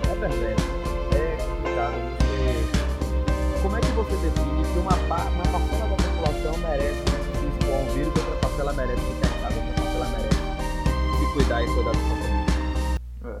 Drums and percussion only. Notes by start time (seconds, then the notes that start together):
0.04 kick, closed hi-hat
0.32 closed hi-hat
0.58 kick, snare, clap, closed hi-hat
0.85 closed hi-hat, floor tom
1.12 kick, closed hi-hat
1.39 closed hi-hat
2.20 kick, crash
2.47 hi-hat pedal, open hi-hat
2.61 open hi-hat
2.74 kick, snare, clap, hi-hat pedal, open hi-hat
2.88 hi-hat pedal
3.01 floor tom, hi-hat pedal, open hi-hat
3.28 kick, hi-hat pedal, open hi-hat
3.42 open hi-hat
3.56 hi-hat pedal, open hi-hat
3.69 hi-hat pedal
3.83 kick, snare, clap, hi-hat pedal, open hi-hat
4.10 hi-hat pedal, open hi-hat
4.36 kick, hi-hat pedal, open hi-hat
4.64 hi-hat pedal, open hi-hat
4.91 kick, snare, clap, hi-hat pedal, open hi-hat
5.18 floor tom, hi-hat pedal, open hi-hat
5.45 kick, hi-hat pedal, open hi-hat
5.72 hi-hat pedal, open hi-hat
5.99 kick, snare, clap, hi-hat pedal, open hi-hat
6.26 kick, hi-hat pedal, open hi-hat
6.53 hi-hat pedal, open hi-hat
6.80 floor tom, hi-hat pedal, open hi-hat
6.94 open hi-hat
7.07 kick, snare, clap, hi-hat pedal, open hi-hat
7.21 hi-hat pedal
7.34 floor tom, hi-hat pedal, open hi-hat
7.61 kick, hi-hat pedal, open hi-hat
7.75 open hi-hat
7.89 hi-hat pedal, open hi-hat
8.03 hi-hat pedal
8.16 kick, snare, clap, hi-hat pedal, open hi-hat
8.43 kick, hi-hat pedal, open hi-hat
8.70 hi-hat pedal, open hi-hat
8.97 floor tom, hi-hat pedal, open hi-hat
9.11 open hi-hat
9.24 kick, snare, clap, hi-hat pedal, open hi-hat
9.37 hi-hat pedal
9.50 floor tom, hi-hat pedal, open hi-hat
9.77 kick, hi-hat pedal, open hi-hat
9.91 open hi-hat
10.04 hi-hat pedal, open hi-hat
10.18 hi-hat pedal
10.31 kick, snare, clap, hi-hat pedal, open hi-hat
10.59 hi-hat pedal, open hi-hat
10.86 kick, hi-hat pedal, open hi-hat
11.13 floor tom, hi-hat pedal, open hi-hat
11.40 kick, snare, clap, hi-hat pedal, open hi-hat
11.67 floor tom, hi-hat pedal, open hi-hat
11.94 kick, hi-hat pedal, open hi-hat
12.21 hi-hat pedal, open hi-hat
12.48 kick, snare, clap, hi-hat pedal, open hi-hat
12.75 hi-hat pedal, open hi-hat